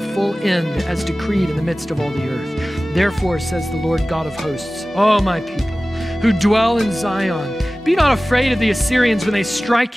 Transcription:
Already playing: D2 D3 F#3 A3 E4 F#4 B4
0.17 E4
0.38 F#4
0.57 E4
0.77 D2 D3 B3 A4, snare
0.97 E4, snare
1.17 A3
1.37 E4, high tom
1.57 F#4, high tom
1.78 E4
1.97 D3 A4, mid tom
2.17 E4, mid tom
2.39 A3
2.57 E4, floor tom
2.77 F#4, floor tom
2.98 E4, floor tom
3.17 E1 E3 G3 F#4 F#5, kick, closed hi-hat
3.39 E4
3.59 B3, closed hi-hat
3.79 E4
3.98 F#4 E5, kick, closed hi-hat
4.19 E4
4.38 E3 D5, cross-stick, closed hi-hat
4.58 E4
4.78 B3, closed hi-hat
4.98 E4
5.18 F#4, kick, closed hi-hat
5.38 E4
5.59 E1 E3 E5, kick, closed hi-hat
5.79 E4
6.00 B3, closed hi-hat
6.19 E4
6.39 F#4, closed hi-hat
6.59 E4
6.79 E3 B4, cross-stick, closed hi-hat
7.00 E4
7.20 B3, closed hi-hat
7.40 E4
7.60 F#4, kick, closed hi-hat
7.80 E4
8.00 F#1 F#2 A3 D4 D5, kick, closed hi-hat
8.20 E4
8.41 D4, closed hi-hat
8.61 E4
8.81 F#4, kick, closed hi-hat
9.01 E4
9.21 F#2 B4, cross-stick, closed hi-hat
9.42 E4
9.61 D4, closed hi-hat

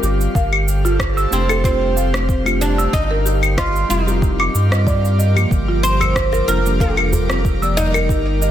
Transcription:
Already playing: G3 C4 F4 G4 A#4 D5 F5
0.03 G1 G4, cabasa
0.21 cabasa
0.35 G1 F5, kick, cabasa
0.53 A4, claves
0.59 C5
0.68 cabasa
0.85 F4, cabasa
1.00 kick, cross-stick, cabasa
1.17 E6, cabasa
1.31 F1 A3 C4 D4 G4, cabasa
1.48 A3 D4 G4 A4, cabasa, claves
1.64 C4 F4, kick, cabasa
1.96 F5, cabasa
2.12 A3 D4 F4, cross-stick, cabasa
2.29 kick, cabasa
2.44 A3 D4 F4 G4, cabasa, claves
2.61 D4, cabasa
2.78 E6, cabasa
2.93 G1 D#4, kick, cabasa
3.10 A#4
3.24 G4 D6, cabasa
3.43 cabasa, claves
3.58 F4 D#5, kick, cross-stick, cabasa
3.76 cabasa
3.89 F1 G3 C4 D#4 F4, cabasa
4.06 G3 C4 F4 G4, cabasa
4.22 kick, cabasa
4.40 D6, claves
4.55 G2, cabasa
4.70 G3 C4 F4 D#5, cross-stick, cabasa
4.87 D5, kick, cabasa
5.05 cabasa
5.19 D#5, cabasa
5.34 F3 A#3 G4, cabasa, claves
5.38 F4
5.51 G1, kick, cabasa
5.68 F4
5.83 C5, cabasa
6.00 E6, djembe tone, cabasa, claves
6.16 kick, cross-stick, cabasa
6.32 A#4, djembe slap, djembe tone, cabasa
6.47 F1 F3 A#3 D4 F4 A#4, djembe slap, cabasa
6.65 F3 A#3 D4, cabasa
6.80 F4 F5, kick, djembe tone, cabasa
6.97 djembe slap, claves
7.13 djembe bass, cabasa
7.29 F3 A#3 C4 F4, cross-stick, cabasa
7.45 kick, cabasa
7.61 F3 A#3 D5 E6, cabasa
7.77 D#4, djembe slap, djembe tone, cabasa
7.94 A#4, djembe slap, cabasa, claves
8.09 G1 G4, kick, cabasa
8.42 D#5, cabasa

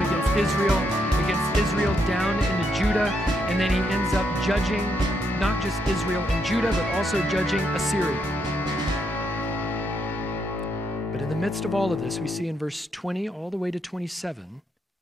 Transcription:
Already playing: C#2
0.04 A2 E3 A3 C#4 E4 A4 E5, closed hi-hat
0.16 C#4 C#5
0.25 D2 D3 F#3 A3 D4 E4 F#4 D5, kick, closed hi-hat
0.37 closed hi-hat
0.46 D3 F#3 A3 D4 E4 F#4, closed hi-hat
0.58 C#4 C#5, closed hi-hat
0.68 B2 D3 F#3 A3 D4 E4 F#4 D5, kick, snare, closed hi-hat
0.79 C#4 C#5
0.89 A2 D3 F#3 A3 D4 E4 F#4 D5, closed hi-hat
1.11 D2 D3 F#3 A3 D4 E4 F#4, kick, closed hi-hat
1.23 closed hi-hat
1.33 D2 D3 F#3 A3 D4 E4 F#4, closed hi-hat
1.44 closed hi-hat
1.54 D2 D3 F#3 A3 D4 E4 F#4, kick, snare, closed hi-hat
1.65 closed hi-hat
1.76 D2 D3 F#3 A3 D4 E4 F#4, snare
1.87 floor tom
1.97 A1 A2 E3 A3 C#4 E4, kick, closed hi-hat
2.18 A1 A2 E3 A3 C#4 E4 C#5, closed hi-hat
2.40 A1 A2 E3 A3 C#4 E4 E5, kick, snare, closed hi-hat
2.62 A1 A2 E3 A3 C#4 E4 F#5, closed hi-hat
2.83 A1 A2 E3 A3 C#4 E4, kick, closed hi-hat
3.05 A1 A2 E3 A3 C#4 E4 A5, closed hi-hat
3.26 A1 A2 E3 A3 C#4 E4 E5, kick, snare, closed hi-hat
3.47 A1 A2 E3 A3 C#4 E4 C#5, closed hi-hat
3.69 B1 B2 F#3 B3 D4 F#4 B4, kick, closed hi-hat
3.90 B1 B2 F#3 B3 D4 F#4, closed hi-hat
4.12 B1 B2 F#3 B3 D4 F#4, kick, snare, closed hi-hat
4.34 B1 B2 F#3 B3 D4 F#4, closed hi-hat
4.56 B1 B2 F#3 B3 D4 F#4, kick, closed hi-hat
4.77 B1 B2 F#3 B3 D4 F#4, closed hi-hat
4.99 B1 B2 F#3 B3 D4 F#4, kick, snare, closed hi-hat
5.21 B1 B2 F#3 B3 D4 F#4, closed hi-hat
5.42 A1 A2 E3 A3 C#4 E4, kick, closed hi-hat
5.63 A1 A2 E3 A3 C#4 E4, closed hi-hat
5.85 A1 A2 E3 A3 C#4 E4, kick, snare, closed hi-hat
6.07 A1 A2 E3 A3 C#4 E4, closed hi-hat
6.27 A1 A2 E3 A3 C#4 E4 E5, kick, closed hi-hat
6.44 C#5
6.50 A1 A2 E3 A3 C#4 E4, closed hi-hat
6.58 B4
6.71 A1 A2 E3 A3 C#4 E4 E5, kick, snare, closed hi-hat
6.87 C#5
6.91 E2 A2 E3 A3 C#4 E4, closed hi-hat
7.01 B4
7.14 D2 D3 F#3 A3 D4 E4 F#4 E5, closed hi-hat
7.30 C#5
7.35 D2 D3 F#3 A3 D4 E4 F#4, closed hi-hat
7.46 B4
7.56 D2 D3 F#3 A3 D4 E4 F#4 A4, closed hi-hat
7.78 D2 D3 F#3 A3 D4 E4 F#4, closed hi-hat
7.99 D2 D3 F#3 A3 D4 E4 F#4, closed hi-hat
8.23 D2 D3 F#3 A3 D4 E4 F#4, closed hi-hat
8.44 D2 D3 F#3 A3 D4 E4 F#4, snare
8.65 D2 D3 F#3 A3 D4 E4 F#4, snare
8.78 snare
8.87 A1 A2 E3 A3 C#4, kick, snare, ride bell
8.91 E4

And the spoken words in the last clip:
against Israel, against Israel down into Judah, and then he ends up judging not just Israel and Judah, but also judging Assyria. But in the midst of all of this, we see in verse 20 all the way to 27